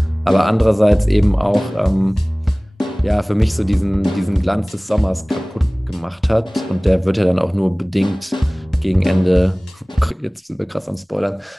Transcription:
0.00 0.24 D#2 medium
0.29 snare loud
0.29 closed hi-hat medium
0.60 kick medium
0.60 closed hi-hat medium
0.91 1.36 G#1 loud
0.91 kick medium
0.91 closed hi-hat medium
1.23 kick medium
1.23 closed hi-hat medium
1.43 2.13 A#1 medium
1.54 snare loud
1.54 closed hi-hat medium
1.85 kick medium
1.85 closed hi-hat medium
2.16 2.43 D#2 medium
2.16 closed hi-hat medium
2.47 kick medium
2.47 closed hi-hat medium
2.80 snare loud
2.80 closed hi-hat medium
2.99 kick medium
3.10 kick medium
3.10 closed hi-hat medium
3.42 3.86 D#2 loud
3.42 kick medium
3.42 closed hi-hat medium
3.73 kick loud
3.73 closed hi-hat medium
3.93 4.63 F2 medium
4.04 snare loud
4.04 closed hi-hat loud
4.35 kick medium
4.35 closed hi-hat medium
4.67 closed hi-hat medium
4.89 snare soft
4.98 5.25 D#2 medium
4.98 kick medium
4.98 closed hi-hat medium
5.30 snare loud
5.30 closed hi-hat medium
5.61 5.87 B1 medium
5.61 kick loud
5.61 closed hi-hat medium
5.92 closed hi-hat medium
6.23 kick loud
6.23 closed hi-hat medium
6.45 snare soft
6.55 snare loud
6.55 closed hi-hat loud
6.86 kick medium
6.86 closed hi-hat medium
8.01 snare medium
8.32 snare medium
8.42 8.86 D#2 loud
8.42 kick medium
8.42 closed hi-hat medium
8.73 kick medium
8.73 closed hi-hat medium
8.94 9.63 F2 medium
9.04 snare loud
9.04 closed hi-hat loud
9.36 kick medium
9.36 open hi-hat soft
9.67 closed hi-hat medium
9.89 snare soft
9.98 10.11 D#2 medium
9.98 kick medium
9.98 closed hi-hat medium

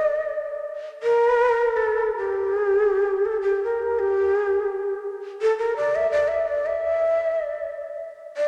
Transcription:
0.00 0.62 D5 medium
1.03 1.78 A#4 loud
1.76 2.16 A4 medium
2.17 3.27 G4 medium
3.26 3.41 A4 medium
3.41 3.65 G4 medium
3.64 3.82 A#4 medium
3.82 4.01 A#4 medium
3.99 5.02 G4 medium
5.42 5.56 A4 medium
5.58 5.74 A#4 medium
5.76 5.97 D5 medium
5.96 6.11 E5 medium
6.11 6.29 D5 medium
6.28 6.49 E5 medium
6.48 6.68 D5 medium
6.66 7.33 E5 medium
7.33 7.50 D#5 medium
7.50 7.97 D5 medium
8.37 8.48 D5 medium

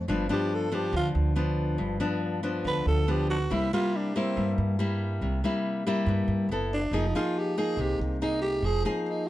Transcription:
0.08 0.28 G1 medium
0.08 0.92 G2 medium
0.08 0.26 F3 medium
0.08 0.27 B3 medium
0.08 0.27 D4 medium
0.29 0.69 F3 medium
0.29 0.69 B3 medium
0.29 0.69 D4 medium
0.29 0.56 G4 medium
0.54 0.76 A4 medium
0.72 1.33 F3 medium
0.72 1.33 B3 medium
0.72 1.33 D4 medium
0.72 0.95 G4 medium
0.93 1.13 D2 loud
0.93 1.77 D3 medium
0.93 1.09 F4 medium
1.15 1.75 D2 medium
1.36 1.97 F3 medium
1.36 1.97 B3 medium
1.36 1.97 D4 medium
1.78 1.99 G1 medium
1.78 2.62 G2 medium
2.00 2.40 F3 medium
2.00 2.40 B3 medium
2.00 2.40 D4 medium
2.43 3.04 F3 medium
2.43 3.04 B3 medium
2.43 3.04 D4 medium
2.64 2.85 D2 medium
2.64 3.48 D3 medium
2.64 2.86 B4 medium
2.86 3.46 D2 medium
2.86 3.12 A4 medium
3.08 3.36 F3 medium
3.08 3.36 B3 medium
3.08 3.36 D4 medium
3.08 3.29 G4 medium
3.30 3.55 F#4 medium
3.50 3.71 C2 loud
3.50 4.34 C3 medium
3.50 3.68 G3 medium
3.50 3.69 A#3 medium
3.50 3.69 E4 medium
3.50 3.72 E4 medium
3.73 4.12 G3 medium
3.73 4.12 A#3 medium
3.73 4.12 E4 medium
3.73 3.97 F4 medium
3.96 4.16 D4 medium
4.16 4.76 G3 medium
4.16 4.76 A#3 medium
4.16 4.55 C4 medium
4.16 4.76 E4 medium
4.37 4.56 G2 medium
4.37 5.20 G2 medium
4.58 5.18 G2 medium
4.79 5.39 G3 medium
4.79 5.40 A#3 medium
4.79 5.40 E4 medium
5.21 5.41 C2 medium
5.21 6.05 C3 medium
5.44 5.83 G3 medium
5.44 5.83 A#3 medium
5.44 5.83 E4 medium
5.87 6.47 G3 medium
5.87 6.47 A#3 medium
5.87 6.47 E4 medium
6.06 6.26 G2 loud
6.06 6.48 G2 medium
6.28 6.48 G2 loud
6.49 6.89 F#1 loud
6.49 6.79 B3 medium
6.49 6.79 E4 medium
6.49 6.79 A4 medium
6.74 6.97 D4 medium
6.91 7.12 F1 medium
6.91 7.76 F3 medium
6.91 7.05 A#3 medium
6.91 7.05 D#4 medium
6.91 7.06 G#4 medium
6.96 7.15 D#4 medium
7.15 7.54 A#3 medium
7.15 7.54 D#4 medium
7.15 7.40 F4 medium
7.15 7.54 G#4 medium
7.39 7.59 G4 medium
7.58 8.18 A#3 medium
7.58 8.18 D#4 medium
7.58 7.82 G#4 medium
7.58 8.18 G#4 medium
7.77 7.97 C2 loud
7.77 8.62 C3 medium
7.77 8.01 G4 medium
7.99 8.59 C2 medium
7.99 8.17 C4 medium
8.22 8.64 A#3 medium
8.22 8.64 D#4 medium
8.22 8.41 D#4 medium
8.22 8.64 G#4 medium
8.42 8.66 G4 medium
8.62 8.83 F1 loud
8.62 9.29 F3 medium
8.62 8.85 G#4 medium
8.85 9.24 A#3 medium
8.85 9.01 C4 medium
8.85 9.24 D#4 medium
8.85 9.25 G#4 medium
9.08 9.29 D#4 medium

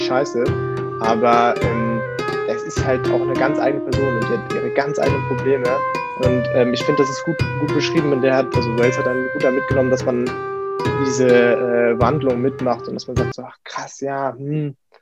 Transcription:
0.00 1.05 D#4 medium
0.00 0.41 F4 medium
0.00 1.22 F4 medium
0.00 0.45 G4 medium
0.40 0.48 G#4 medium
0.46 1.10 G4 medium
0.46 0.90 G4 medium
0.46 frame drum medium
0.46 darbuka dum medium
0.77 frame drum medium
0.91 1.07 G4 medium
1.04 1.39 G#4 medium
1.04 1.65 G#4 medium
1.04 darbuka tek medium
1.04 frame drum medium
1.33 2.25 G4 medium
1.56 2.55 D5 medium
1.61 2.67 C5 medium
1.61 2.08 C5 medium
1.61 darbuka dum medium
1.61 frame drum medium
1.92 darbuka ka soft
2.06 2.21 B4 medium
2.19 2.32 G#4 medium
2.19 2.34 G#4 medium
2.28 2.38 G4 medium
2.32 2.82 G#4 medium
2.32 2.75 G#4 medium
2.76 4.02 G4 medium
2.76 3.10 G4 medium
2.76 darbuka dum medium
2.76 frame drum medium
3.05 4.40 F4 medium
3.05 3.38 F4 medium
3.05 darbuka tek medium
3.05 frame drum medium
3.35 4.79 D#4 medium
3.35 3.79 D#4 medium
3.35 darbuka tek medium
3.35 frame drum medium
3.92 4.98 C5 medium
3.92 4.24 C5 medium
3.92 darbuka dum medium
3.92 frame drum medium
4.22 4.56 G4 medium
4.22 4.53 G4 medium
4.22 darbuka ka soft
4.50 5.70 G#4 medium
4.50 5.12 G#4 medium
5.03 5.71 B4 medium
5.03 5.12 C5 medium
5.09 5.53 B4 medium
5.09 darbuka dum medium
5.09 frame drum medium
5.38 darbuka tek medium
5.38 frame drum medium
5.54 5.69 B4 medium
5.65 6.01 C5 medium
5.65 5.96 C5 medium
5.65 darbuka tek medium
5.65 frame drum medium
5.95 6.86 B4 medium
6.23 7.21 D5 medium
6.23 6.78 D5 medium
6.23 frame drum medium
6.23 darbuka dum medium
6.40 darbuka ka soft
6.54 darbuka ka soft
6.69 darbuka ka soft
6.80 7.45 C5 medium
6.80 7.22 C5 medium
7.25 7.41 C5 medium
7.39 7.70 B4 medium
7.39 8.49 B4 medium
7.39 frame drum medium
7.39 darbuka dum medium
7.68 7.98 F4 medium
7.68 9.03 F4 medium
7.68 darbuka tek medium
7.68 frame drum medium
7.97 8.56 G4 medium
7.97 9.22 G4 medium
7.97 darbuka tek medium
7.97 frame drum medium
8.27 darbuka ka soft
8.54 8.89 B4 medium
8.54 8.85 B4 medium
8.54 darbuka dum loud
8.54 frame drum medium
8.78 9.76 D5 medium
8.83 9.40 C5 medium
8.83 9.41 C5 medium
9.40 10.46 C5 medium
9.40 10.01 C5 medium
9.71 darbuka dum medium
9.71 frame drum medium
9.99 10.29 G#4 medium
9.99 darbuka tek medium
9.99 frame drum medium
10.27 10.91 G4 medium
10.27 10.87 G4 medium
10.27 darbuka tek medium
10.27 frame drum medium
10.79 11.89 B4 medium
10.85 11.35 G#4 medium
10.85 11.30 G#4 medium
10.85 frame drum medium
10.85 darbuka dum medium
11.14 darbuka ka soft
11.29 12.53 G4 medium
11.29 12.84 G4 medium
12.01 frame drum medium
12.01 darbuka dum medium
12.30 darbuka tek medium
12.30 frame drum medium
12.51 12.62 G#4 medium
12.59 12.70 G4 soft
12.59 darbuka tek medium
12.59 frame drum medium
12.69 12.80 F4 soft
12.78 12.87 G4 medium
13.16 13.25 G4 medium
13.16 13.32 G4 medium
13.16 darbuka dum medium
13.16 frame drum medium
13.23 13.31 F4 medium

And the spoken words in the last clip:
scheiße, aber ähm, das ist halt auch eine ganz eigene Person und die hat ihre ganz eigenen Probleme und ähm, ich finde, das ist gut, gut beschrieben und der hat, also Wells hat dann gut da mitgenommen, dass man diese äh, Wandlung mitmacht und dass man sagt so, ach krass, ja, hm,